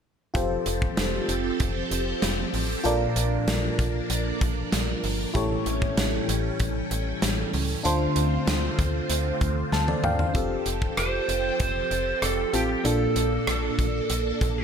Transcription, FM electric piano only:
0.34 2.80 F4 medium
0.34 2.81 G4 medium
0.34 2.81 A4 medium
0.34 2.82 C5 medium
2.84 3.75 A#2 medium
2.84 5.30 F4 medium
2.84 5.31 A4 medium
2.84 5.31 A#4 medium
2.84 5.31 D5 medium
5.34 6.25 A2 medium
5.34 7.80 E4 medium
5.34 7.81 G4 medium
5.34 7.81 A4 medium
5.34 7.82 C#5 medium
7.83 8.75 D3 medium
7.83 9.68 D4 medium
7.83 9.68 F4 medium
7.83 9.38 A4 medium
7.83 9.39 C5 medium
9.73 10.02 A5 medium
9.88 10.03 A4 soft
9.88 10.03 D5 medium
10.04 10.19 D5 medium
10.04 10.18 F5 medium
10.04 10.19 G5 medium
10.19 10.49 C5 soft
10.19 10.49 F5 medium
10.34 12.49 C4 medium
10.34 12.49 F4 medium
10.34 12.50 G4 medium
10.34 12.50 A4 medium
12.53 12.85 C4 soft
12.53 12.84 F4 soft
12.53 12.85 G4 soft
12.53 12.85 A4 medium
12.84 13.75 A#2 medium
12.84 14.64 A#3 medium
12.84 14.64 D4 medium
12.84 14.64 F4 medium
12.84 14.64 A4 medium

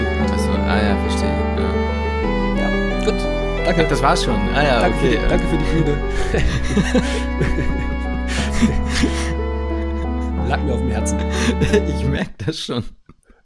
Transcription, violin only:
0.00 0.25 C#5 medium
0.24 0.57 B4 medium
0.55 0.89 A4 medium
0.88 1.57 G4 medium
1.56 2.25 A4 medium
2.23 2.56 B4 medium
2.56 2.92 C#5 medium
2.90 3.58 D5 medium
3.57 3.92 E5 medium
3.91 4.26 B4 medium
4.27 6.10 C#5 medium
6.34 8.38 C#5 soft
8.37 10.36 B4 soft
10.36 12.17 A4 soft

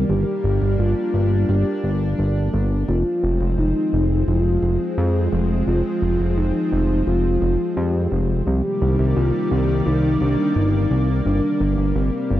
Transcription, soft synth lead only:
0.10 0.81 G4 loud
0.79 1.51 F4 medium
1.49 2.19 G4 loud
2.89 3.54 F4 loud
3.59 4.24 D#4 loud
4.28 4.99 F4 loud
4.97 5.50 G#4 loud
5.67 6.38 F4 loud
6.37 7.06 D#4 loud
7.06 7.78 F4 loud
7.76 8.29 G4 loud
8.46 9.17 G4 loud
9.16 9.52 F4 loud
9.51 9.87 G4 loud
9.86 10.22 D#4 loud
10.21 10.57 D4 loud
10.55 11.08 D#4 loud
11.25 11.97 D4 loud
11.95 12.39 C4 medium

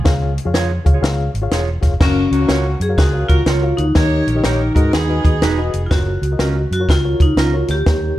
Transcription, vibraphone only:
2.03 2.47 C#4 loud
2.82 2.99 G#4 medium
2.98 3.30 F#4 loud
3.29 3.74 F4 medium
3.77 5.20 D#4 medium
5.87 5.91 F4 medium
5.91 6.72 F#4 medium
6.73 6.90 F#4 medium
6.90 7.22 F4 loud
7.22 7.39 D#4 medium
7.39 7.68 F4 loud
7.71 8.19 G4 medium

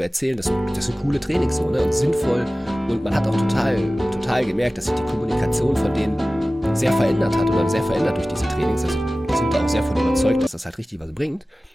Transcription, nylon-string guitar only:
0.45 1.31 G3 soft
0.45 1.30 B3 soft
0.45 1.30 F#4 soft
0.45 1.31 A4 soft
1.33 2.20 D3 soft
1.33 1.74 B3 soft
1.33 1.74 F#4 soft
1.33 1.74 A4 soft
1.78 2.20 B3 soft
1.78 2.20 F#4 soft
1.78 2.21 A4 medium
2.23 3.08 D3 soft
2.23 2.63 G3 soft
2.23 2.63 C4 soft
2.23 2.63 E4 soft
2.67 2.95 G3 medium
2.67 2.95 C4 soft
2.67 2.95 E4 soft
3.11 3.97 A2 soft
3.11 3.29 G3 soft
3.11 3.29 C4 soft
3.11 3.29 E4 medium
3.33 3.95 G3 medium
3.33 3.96 C4 soft
3.33 3.96 E4 medium
3.99 4.85 G3 soft
3.99 4.83 B3 soft
3.99 4.84 F#4 soft
3.99 4.84 A4 soft
4.87 5.73 D3 soft
4.87 5.15 B3 soft
4.87 5.15 F#4 soft
4.87 5.16 A4 medium
5.31 5.73 B3 soft
5.31 5.73 F#4 soft
5.31 5.74 A4 soft
5.75 6.61 D3 soft
5.75 6.04 G3 soft
5.75 6.04 C4 soft
5.75 6.04 E4 soft
6.19 6.47 G3 soft
6.19 6.48 C4 medium
6.19 6.48 E4 soft
6.63 7.50 A2 soft
6.63 6.76 G3 soft
6.63 6.76 C4 soft
6.63 6.77 E4 soft
6.85 7.48 G3 medium
6.85 7.48 C4 soft
6.85 7.49 E4 medium
7.51 8.38 G3 soft
7.51 7.92 B3 soft
7.51 7.93 F#4 soft
7.51 7.93 A4 soft
7.95 8.40 B3 soft
7.95 8.40 F#4 medium
7.95 8.40 A4 soft
8.40 9.26 D3 soft
8.62 9.25 B3 medium
8.62 9.25 A4 medium
9.28 10.14 D3 soft
9.28 9.91 C4 soft
9.28 9.91 G4 soft
9.28 9.91 B4 soft
9.95 10.47 C4 medium
9.95 10.47 G4 medium
9.95 10.47 B4 medium
10.18 10.47 A2 soft

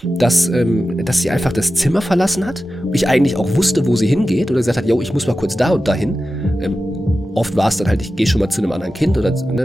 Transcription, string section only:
0.05 2.82 F2 medium
0.05 2.82 E4 medium
0.05 2.82 G4 medium
0.05 5.61 A4 medium
2.85 5.62 F#2 medium
2.85 5.62 C3 medium
2.85 5.62 D#3 medium
5.64 6.44 D2 medium
5.64 6.44 D3 medium
5.64 6.44 C4 medium
5.64 6.44 F#4 medium
6.44 9.22 G2 medium
6.44 9.22 F3 medium
6.44 9.58 A#3 medium
6.44 9.22 A5 medium
9.25 9.58 C3 medium
9.25 9.58 G3 medium
9.25 9.58 E4 medium

